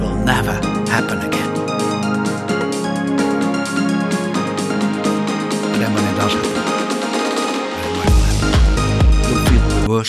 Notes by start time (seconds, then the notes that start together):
Already playing: G#1 G#2 C3 F3 G#3 C4 F4 G4 C5, swell
0.62 G#2 C3 D#3 G#3 A#3 C4 D#4 G#4 A#4 D#6, snare, closed hi-hat, riser
0.75 closed hi-hat
0.86 open hi-hat
0.98 G#3 C4 D#4 A#4 F5 F6, snare, closed hi-hat
1.10 closed hi-hat
1.21 closed hi-hat
1.32 G#2 D#3 G#3 A#3 C4 D#4 G#4 A#4 D#5 D#6, cross-stick, snare, open hi-hat
1.45 closed hi-hat
1.56 snare, closed hi-hat
1.68 G#3 C4 D#4 A#4 D#5 D#6, closed hi-hat
1.78 G#2 D#3 A#3 C4 G#4, open hi-hat
1.91 G#3 C4 D#4 A#4 D#5 D#6, closed hi-hat
2.03 G#3 C4 D#4 A#4 F5 F6, closed hi-hat
2.14 closed hi-hat
2.26 snare, open hi-hat
2.38 closed hi-hat
2.48 F3 G#3 C#4 F4 G#4 C#5 F5 F6, snare, closed hi-hat
2.61 cross-stick, closed hi-hat
2.72 open hi-hat
2.84 G#3 C#4 F4 C#5 G#5 G#6, closed hi-hat
2.96 closed hi-hat
3.07 closed hi-hat
3.18 F3 G#3 C#4 F4 A#4 C#5 F5 F6, cross-stick, snare, open hi-hat
3.31 closed hi-hat
3.42 snare, closed hi-hat
3.54 G#3 C#4 F4 C#5 F5 F6, closed hi-hat
3.65 open hi-hat
3.77 G#3 C#4 F4 C#5 F5 F6, snare, closed hi-hat
3.89 G#3 C#4 F4 C#5 G#5 G#6, closed hi-hat
4.00 closed hi-hat
4.12 snare, open hi-hat
4.24 closed hi-hat
4.34 G#2 D#3 G#3 A#3 C4 D#4 G#4 A#4 C5 D#5 D#6, snare, closed hi-hat
4.47 closed hi-hat
4.59 snare, open hi-hat
4.70 G#3 C4 D#4 A#4 F5 F6, closed hi-hat
4.82 snare, closed hi-hat
4.93 closed hi-hat
5.04 G#2 D#3 G#3 A#3 C4 D#4 G#4 A#4 D#5 D#6, snare, open hi-hat
5.17 closed hi-hat
5.27 G#2 D#3 G#3 A#3 C4 D#4 G#4 A#4 D#5 D#6, snare, closed hi-hat
5.40 closed hi-hat
5.52 snare, open hi-hat
5.63 G#3 C4 D#4 A#4 F5 F6, closed hi-hat
5.75 snare, closed hi-hat
5.87 closed hi-hat
5.97 G#2 D#3 G#3 A#3 C4 D#4 G#4 A#4 D#5 D#6, snare, open hi-hat
6.10 closed hi-hat
6.20 G#2 D#3 F3 G#3 A#3 C4 D#4 G#4 A#4 C5 D#5 G5 D#6, snare, closed hi-hat
6.33 snare, closed hi-hat
6.45 snare, open hi-hat
6.56 G#3 C4 D#4 A#4 F5 F6, snare, closed hi-hat
6.67 G#2 D#3 G#3 A#3 C4 D#4 G#4 A#4 D#5 D#6, snare, closed hi-hat
6.79 snare, closed hi-hat
6.91 snare, open hi-hat
7.03 G#3 C4 D#4 A#4 F5 F6, snare, closed hi-hat
7.13 G#2 D#3 G#3 A#3 C4 D#4 G#4 A#4 D#5 D#6, snare, closed hi-hat, swell
7.20 snare
7.26 snare, closed hi-hat
7.32 snare
7.36 G#2 D#3 G#3 A#3 C4 D#4 G#4 A#4 D#5 D#6, snare, open hi-hat
7.43 snare
7.49 snare, closed hi-hat
7.55 snare
7.60 G#2 D#3 A#3 C4 G#4
7.72 snare
7.83 G#2 D#3 A#3 C4 G#4, snare
7.96 snare
8.07 G#1 C3 D#3 G#3 A#3 C4 D#4 A#4 D#5 D#6, kick, closed hi-hat, crash, ride, downlifter
8.19 closed hi-hat
8.31 open hi-hat, ride
8.42 G#1 G#3 C4 D#4 A#4 F5 F6, closed hi-hat
8.54 kick, clap, closed hi-hat, ride
8.66 closed hi-hat
8.77 G#1 G#3 C4 D#4 A#4 D#5 D#6, cross-stick, open hi-hat, ride
8.89 closed hi-hat
9.00 kick, closed hi-hat, ride
9.12 G#1 G#3 C4 D#4 A#4 D#5 D#6, closed hi-hat
9.24 open hi-hat, ride
9.35 G#1 G#3 C4 D#4 A#4 D#5 D#6, closed hi-hat
9.47 G#1 G#3 C4 D#4 A#4 F5 F6, kick, clap, closed hi-hat, ride
9.58 closed hi-hat
9.70 open hi-hat, ride
9.82 closed hi-hat